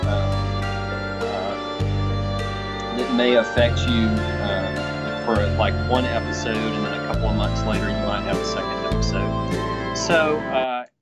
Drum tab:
RD |xxx-x-|x-x-x-|xxx-x-|x-x-x-|
SD |------|------|------|------|
BD |------|------|------|------|

RD |xxx-x-|x-x-x-|
SD |--o-o-|--o-o-|
BD |o-----|o-----|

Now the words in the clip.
um, um, that may affect you um, for like one episode, and then a couple of months later you might have a second episode. So uh,